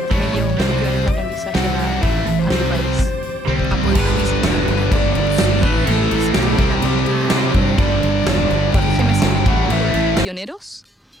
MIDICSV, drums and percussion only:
0, 0, Header, 1, 2, 480
1, 0, Start_track
1, 0, Tempo, 479616
1, 108, Time_signature, 4, 2, 24, 8
1, 10258, End_track
2, 0, Start_track
2, 0, Title_t, "Drums"
2, 113, Note_on_c, 9, 36, 94
2, 117, Note_on_c, 9, 46, 61
2, 213, Note_off_c, 9, 36, 0
2, 217, Note_off_c, 9, 46, 0
2, 357, Note_on_c, 9, 46, 46
2, 457, Note_off_c, 9, 46, 0
2, 598, Note_on_c, 9, 38, 120
2, 598, Note_on_c, 9, 46, 59
2, 698, Note_off_c, 9, 38, 0
2, 698, Note_off_c, 9, 46, 0
2, 841, Note_on_c, 9, 46, 44
2, 941, Note_off_c, 9, 46, 0
2, 1078, Note_on_c, 9, 36, 97
2, 1081, Note_on_c, 9, 46, 61
2, 1178, Note_off_c, 9, 36, 0
2, 1181, Note_off_c, 9, 46, 0
2, 1316, Note_on_c, 9, 46, 45
2, 1416, Note_off_c, 9, 46, 0
2, 1550, Note_on_c, 9, 38, 117
2, 1550, Note_on_c, 9, 46, 71
2, 1650, Note_off_c, 9, 38, 0
2, 1650, Note_off_c, 9, 46, 0
2, 1791, Note_on_c, 9, 46, 46
2, 1891, Note_off_c, 9, 46, 0
2, 2026, Note_on_c, 9, 46, 65
2, 2032, Note_on_c, 9, 36, 101
2, 2126, Note_off_c, 9, 46, 0
2, 2132, Note_off_c, 9, 36, 0
2, 2265, Note_on_c, 9, 46, 48
2, 2365, Note_off_c, 9, 46, 0
2, 2506, Note_on_c, 9, 38, 112
2, 2506, Note_on_c, 9, 46, 70
2, 2606, Note_off_c, 9, 38, 0
2, 2606, Note_off_c, 9, 46, 0
2, 2745, Note_on_c, 9, 46, 52
2, 2845, Note_off_c, 9, 46, 0
2, 2992, Note_on_c, 9, 46, 62
2, 2993, Note_on_c, 9, 36, 97
2, 3093, Note_off_c, 9, 36, 0
2, 3093, Note_off_c, 9, 46, 0
2, 3227, Note_on_c, 9, 46, 42
2, 3327, Note_off_c, 9, 46, 0
2, 3473, Note_on_c, 9, 48, 51
2, 3573, Note_off_c, 9, 48, 0
2, 3597, Note_on_c, 9, 36, 56
2, 3697, Note_off_c, 9, 36, 0
2, 3718, Note_on_c, 9, 36, 78
2, 3818, Note_off_c, 9, 36, 0
2, 3840, Note_on_c, 9, 43, 77
2, 3941, Note_off_c, 9, 43, 0
2, 3955, Note_on_c, 9, 49, 122
2, 3955, Note_on_c, 9, 57, 87
2, 3959, Note_on_c, 9, 36, 124
2, 4055, Note_off_c, 9, 49, 0
2, 4055, Note_off_c, 9, 57, 0
2, 4059, Note_off_c, 9, 36, 0
2, 4198, Note_on_c, 9, 57, 68
2, 4298, Note_off_c, 9, 57, 0
2, 4438, Note_on_c, 9, 38, 113
2, 4438, Note_on_c, 9, 57, 92
2, 4538, Note_off_c, 9, 38, 0
2, 4538, Note_off_c, 9, 57, 0
2, 4682, Note_on_c, 9, 57, 60
2, 4782, Note_off_c, 9, 57, 0
2, 4921, Note_on_c, 9, 36, 112
2, 4922, Note_on_c, 9, 57, 89
2, 5021, Note_off_c, 9, 36, 0
2, 5022, Note_off_c, 9, 57, 0
2, 5155, Note_on_c, 9, 57, 66
2, 5255, Note_off_c, 9, 57, 0
2, 5388, Note_on_c, 9, 38, 118
2, 5388, Note_on_c, 9, 57, 95
2, 5488, Note_off_c, 9, 38, 0
2, 5488, Note_off_c, 9, 57, 0
2, 5634, Note_on_c, 9, 57, 60
2, 5635, Note_on_c, 9, 36, 105
2, 5734, Note_off_c, 9, 57, 0
2, 5735, Note_off_c, 9, 36, 0
2, 5874, Note_on_c, 9, 57, 93
2, 5974, Note_off_c, 9, 57, 0
2, 6115, Note_on_c, 9, 57, 69
2, 6215, Note_off_c, 9, 57, 0
2, 6349, Note_on_c, 9, 38, 118
2, 6349, Note_on_c, 9, 57, 87
2, 6449, Note_off_c, 9, 38, 0
2, 6449, Note_off_c, 9, 57, 0
2, 6588, Note_on_c, 9, 57, 86
2, 6591, Note_on_c, 9, 36, 111
2, 6689, Note_off_c, 9, 57, 0
2, 6691, Note_off_c, 9, 36, 0
2, 6826, Note_on_c, 9, 57, 92
2, 6926, Note_off_c, 9, 57, 0
2, 7066, Note_on_c, 9, 57, 57
2, 7166, Note_off_c, 9, 57, 0
2, 7306, Note_on_c, 9, 38, 127
2, 7306, Note_on_c, 9, 57, 89
2, 7406, Note_off_c, 9, 38, 0
2, 7406, Note_off_c, 9, 57, 0
2, 7548, Note_on_c, 9, 57, 61
2, 7551, Note_on_c, 9, 36, 86
2, 7648, Note_off_c, 9, 57, 0
2, 7651, Note_off_c, 9, 36, 0
2, 7791, Note_on_c, 9, 36, 116
2, 7791, Note_on_c, 9, 57, 79
2, 7891, Note_off_c, 9, 36, 0
2, 7891, Note_off_c, 9, 57, 0
2, 8035, Note_on_c, 9, 57, 64
2, 8135, Note_off_c, 9, 57, 0
2, 8273, Note_on_c, 9, 38, 127
2, 8273, Note_on_c, 9, 57, 85
2, 8373, Note_off_c, 9, 38, 0
2, 8373, Note_off_c, 9, 57, 0
2, 8512, Note_on_c, 9, 57, 58
2, 8612, Note_off_c, 9, 57, 0
2, 8747, Note_on_c, 9, 57, 85
2, 8750, Note_on_c, 9, 36, 115
2, 8848, Note_off_c, 9, 57, 0
2, 8850, Note_off_c, 9, 36, 0
2, 8994, Note_on_c, 9, 57, 58
2, 9095, Note_off_c, 9, 57, 0
2, 9227, Note_on_c, 9, 38, 121
2, 9227, Note_on_c, 9, 57, 92
2, 9327, Note_off_c, 9, 38, 0
2, 9327, Note_off_c, 9, 57, 0
2, 9467, Note_on_c, 9, 57, 59
2, 9468, Note_on_c, 9, 36, 106
2, 9567, Note_off_c, 9, 57, 0
2, 9568, Note_off_c, 9, 36, 0
2, 9708, Note_on_c, 9, 57, 86
2, 9808, Note_off_c, 9, 57, 0
2, 9945, Note_on_c, 9, 57, 68
2, 10045, Note_off_c, 9, 57, 0
2, 10176, Note_on_c, 9, 38, 110
2, 10176, Note_on_c, 9, 57, 94
2, 10258, Note_off_c, 9, 38, 0
2, 10258, Note_off_c, 9, 57, 0
2, 10258, End_track
0, 0, End_of_file